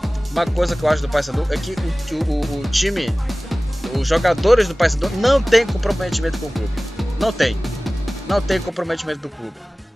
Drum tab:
HH |xxoxxxoxxxoxxxox|xxoxxxoxxxoxxxox|xxoxxxoxxxoxxxox|xxoxxxoxxxoxxxox|
SD |o--o--o-o-----o-|o-----o-o--o--o-|o--o--o-o-----o-|o-o-o-o-o-o-o-o-|
T2 |------oo------o-|------oo--------|------oo------o-|------oo--------|
BD |o---o---o---o---|o---o---o---o---|o---o---o---o---|o---o---o---o---|

HH |xxoxxxoxxxoxxxox|
SD |o-o-o-o-o-o-o-o-|
T2 |------oo------o-|
BD |o---o---o---o---|